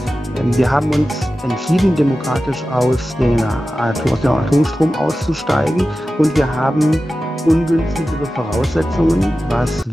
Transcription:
Already playing: analog synth bass G#1, synth drone F#3 B3 D#4 G#4 B4, kora G#3 B3 G#4
0.07 kora D#4, oud F#4, kick, open hi-hat, shaker
0.24 shaker
0.33 kora G#3, oud G#4, synth drone C#5
0.53 kora G#4, open hi-hat, shaker
0.64 kick, open hi-hat, shaker
0.81 kora G#3, shaker
0.93 analog synth bass G#1, snare
1.09 tine electric piano D#3 G#3 C#4 F#4 B4, kora G#3, open hi-hat, low woodblock, shaker
1.21 analog synth bass G#1, oud F#4, kick, open hi-hat, shaker
1.38 kora B3, shaker
1.50 kora G#3, oud F#4
1.67 open hi-hat, shaker
1.78 analog synth bass G#1, tine electric piano D#3 G#3 C#4 F#4 B4, kora D#4, kick, snare, open hi-hat, shaker
1.96 shaker
2.07 kora G#3
2.22 tine electric piano D#3 G#3 C#4 F#4 A#4, kora G#4, open hi-hat, shaker
2.36 synth drone A#3, oud A#4, kick, open hi-hat, shaker
2.52 kora G#3, low woodblock, shaker
2.80 kora G#3, synth drone C#4, open hi-hat, shaker
2.93 kick, open hi-hat, shaker
3.03 synth drone A#4
3.10 kora A#3, shaker
3.21 analog synth bass G#1, kora G#3
3.37 tine electric piano D#3 G#3 C#4 F#4 A#4, open hi-hat, low woodblock, shaker
3.49 tine electric piano D#3 G#3 C#4 F#4 A#4, kora D#4, kick, open hi-hat, shaker
3.67 shaker
3.78 kora G#4, low woodblock
3.94 analog synth bass D#2, tine electric piano D#3 G#3 C#4 F#4 A#4, kora G#3, open hi-hat, shaker
4.07 analog synth bass F#1, kora G#3, kick, snare, open hi-hat, shaker
4.24 analog synth bass D#1, kora A#3, shaker
4.35 analog synth bass G#1, tine electric piano D#3 G#3 C#4 F#4 C#5
4.52 kora G#3, open hi-hat, shaker
4.64 synth drone F#3, kora F#4, oud G#4, kick, open hi-hat, shaker
4.80 kora G#3, synth drone B3, shaker
4.85 synth drone D#4
4.94 oud B4
5.07 kora G#3, synth drone D#5, open hi-hat, shaker
5.21 kick, open hi-hat, shaker
5.38 kora B3, shaker
5.43 synth drone G#4
5.50 analog synth bass G#1, kora G#3, snare
5.66 tine electric piano D#3 G#3 C#4 F#4 B4, open hi-hat, low woodblock, shaker
5.78 analog synth bass G#1, kora D#4, oud G#4, kick, open hi-hat, shaker
5.96 shaker
6.07 kora G#3, oud G#4
6.24 kora G#4, open hi-hat, shaker
6.35 analog synth bass G#1, tine electric piano D#3 G#3 C#4 F#4 B4, kora F#4, kick, snare, open hi-hat, shaker
6.53 kora G#3, shaker
6.80 tine electric piano D#3 G#3 C#4 F#4 B4, kora G#3, open hi-hat, shaker
6.93 oud B4, kick, open hi-hat, shaker
7.10 kora B3, low woodblock, shaker
7.22 kora G#3
7.38 open hi-hat, shaker
7.50 kora D#4, kick, open hi-hat, shaker
7.67 shaker
7.79 analog synth bass G#1, kora G#3
7.95 tine electric piano D#3 G#3 C#4 F#4 B4, kora G#4, open hi-hat, low woodblock, shaker
8.06 tine electric piano D#3 G#3 C#4 F#4 B4, kora F#4, kick, open hi-hat, shaker
8.24 kora G#3, shaker
8.36 low woodblock
8.52 analog synth bass D#2, tine electric piano D#3 G#3 C#4 F#4 B4, kora G#3, open hi-hat, shaker
8.64 kick, snare, open hi-hat, shaker
8.81 kora B3, shaker
8.92 analog synth bass G#1, tine electric piano D#3 G#3 C#4 F#4 C#5, kora G#3
9.10 open hi-hat, shaker
9.21 kora D#4, oud F#4, kick, open hi-hat, shaker
9.39 shaker
9.50 kora G#3, oud G#4
9.67 kora G#4, open hi-hat, shaker
9.78 kora F#4, kick, open hi-hat, shaker

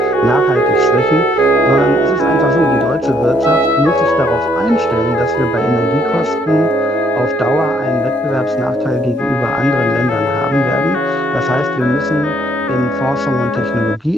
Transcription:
Already playing: bassoon C2, french horn F#4, clarinet G#4, oboe G#4, flute F#5
0.13 oboe F#4, clarinet F#4, french horn G#4, flute G#5
0.35 french horn F#4, flute F#5
0.55 bassoon C2, clarinet G#4, french horn G#4, oboe G#4, flute G#5
0.75 french horn F#4, flute F#5
0.95 french horn G#4, clarinet A4, oboe A4, flute G#5
1.16 french horn F#4, flute F#5
1.36 bassoon C#2, french horn C#4, clarinet G#4, oboe G#4, flute G#5
1.56 french horn E4, flute E5
1.78 french horn C#4, oboe F#4, clarinet F#4, flute G#5
1.98 french horn E4, flute E5
2.17 bassoon C#2, french horn C#4, oboe E4, clarinet E4, flute G#5
2.39 french horn E4, flute E5
2.58 french horn C#4, flute G#5
2.81 french horn E4, flute E5
3.02 bassoon C#2, french horn C#4, flute G#5
3.23 french horn E4, flute E5
3.43 french horn C#4, oboe E5, clarinet E5, flute G#5
3.65 french horn E4, flute E5
3.85 bassoon E2, french horn G#4, oboe C#5, clarinet C#5, flute G#5
4.07 french horn E4, flute B5
4.26 french horn G#4, oboe B4, clarinet B4, flute G#5
4.48 french horn E4, flute B5
4.69 bassoon E2, french horn G#4, oboe A4, clarinet A4, flute G#5
4.91 french horn E4, flute B5
5.11 oboe G#4, french horn G#4, clarinet G#4, flute G#5
5.35 french horn E4, flute B5
5.56 bassoon F#2, french horn A3, oboe A4, clarinet A4, flute F#5
5.79 french horn C#4, flute A5
6.02 french horn A3, flute F#5
6.12 clarinet B4
6.21 clarinet A4, flute A5
6.25 french horn C#4, clarinet G#4
6.39 clarinet A4
6.47 bassoon G#2, french horn E4, oboe G#4, clarinet G#4, flute E5
6.70 french horn C#4, flute C#5
6.93 french horn E4, flute E5
7.16 french horn C#4, flute C#5
7.37 bassoon G#2, french horn E4, flute F#5
7.61 french horn C#4
7.84 french horn E4, flute E5
8.07 french horn C#4
8.28 bassoon G#2, french horn D#4, flute D#5
8.51 french horn C4
8.75 french horn D#4, flute C#5
8.97 french horn C4
9.19 bassoon C#3, oboe G#4
9.64 french horn E3, clarinet C#4, flute C#5
10.09 bassoon C#3, oboe A4
10.52 french horn E3, clarinet C#4, oboe G#4, flute C#5
10.95 bassoon C#3, oboe F#4
11.37 french horn E3, clarinet C#4, flute C#5
11.80 bassoon E2, french horn G#3, clarinet C#4, oboe E4, flute C#5
12.24 french horn G#3, clarinet C#4, oboe D#4, flute C#5
12.68 bassoon E2, oboe C#4
13.11 french horn G#3, clarinet C#4, flute C#5
13.55 bassoon E2, oboe E4

